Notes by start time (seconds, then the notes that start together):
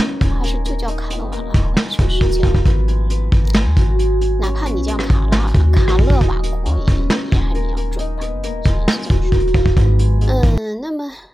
Already playing: C#4 D#4 F#4 G#4 C#5 D#5
0.00 A#3 A#4
0.21 D#1 G#3 G#4, kick, closed hi-hat
0.43 A#3 A#4, closed hi-hat
0.66 A#3 A#4, closed hi-hat
0.88 D#4 D#5, closed hi-hat
1.10 B3 B4, closed hi-hat
1.21 F#1
1.32 A#3 A#4, closed hi-hat
1.38 D#1
1.54 D#1 G#3 G#4, kick, closed hi-hat
1.77 snare, closed hi-hat
1.82 closed hi-hat
1.88 closed hi-hat
1.93 closed hi-hat
1.99 D#1 F#3 F#4, kick, closed hi-hat
2.21 D#1 A#3 A#4, kick, closed hi-hat
2.29 closed hi-hat
2.36 closed hi-hat
2.43 D#1 F3 F4, kick, closed hi-hat
2.55 D#1, kick
2.66 G#1 B3 B4, kick, closed hi-hat
2.88 G#3 G#4, closed hi-hat
3.10 B3 B4, closed hi-hat
3.32 G#1, kick, closed hi-hat
3.44 A#3 A#4
3.54 G#3 G#4, snare, closed hi-hat
3.66 D#2
3.77 G#1 F#3 F#4, kick, closed hi-hat
3.99 G#3 G#4, closed hi-hat
4.21 G#3 G#4, closed hi-hat
4.43 C#4 C#5, closed hi-hat
4.65 B3 B4, closed hi-hat
4.77 B1
4.88 A#3 A#4, closed hi-hat
4.93 G#1
4.99 cross-stick
5.10 G#1 G#3 G#4, kick, closed hi-hat
5.32 snare, closed hi-hat
5.40 closed hi-hat
5.47 closed hi-hat
5.54 D#2 F#3 F#4, kick, closed hi-hat
5.77 G#1 G#3 G#4, kick, closed hi-hat
5.88 cross-stick
5.99 G#1, kick, open hi-hat
6.10 G#1, kick
6.21 D#1 D#4 D#5, kick, closed hi-hat
6.43 A#3 A#4, closed hi-hat
6.65 D#2 C#4 C#5, closed hi-hat
6.77 D#1
6.88 D#1, kick, closed hi-hat
6.99 B3 B4
7.10 A#3 A#4, snare, closed hi-hat
7.32 D#1 G#3 G#4, kick, closed hi-hat
7.54 A#3 A#4, closed hi-hat
7.77 A#3 A#4, closed hi-hat
7.99 D#4 D#5, closed hi-hat
8.21 B3 B4, closed hi-hat
8.32 F#1
8.43 A#3 A#4, closed hi-hat
8.49 D#1
8.65 D#1 G#3 G#4, kick, closed hi-hat
8.88 snare, closed hi-hat
8.93 closed hi-hat
8.99 closed hi-hat
9.04 closed hi-hat
9.10 D#1 F#3 F#4, kick, closed hi-hat
9.32 D#1 A#3 A#4, kick, closed hi-hat
9.40 closed hi-hat
9.47 closed hi-hat
9.54 D#1 F3 F4, kick, closed hi-hat
9.66 D#1, kick
9.77 G#1 G#2 B3 B4, kick, closed hi-hat
9.99 G#3 G#4, closed hi-hat
10.21 G#2 B3 B4, closed hi-hat
10.43 G#1 D#3, kick, closed hi-hat
10.55 A#4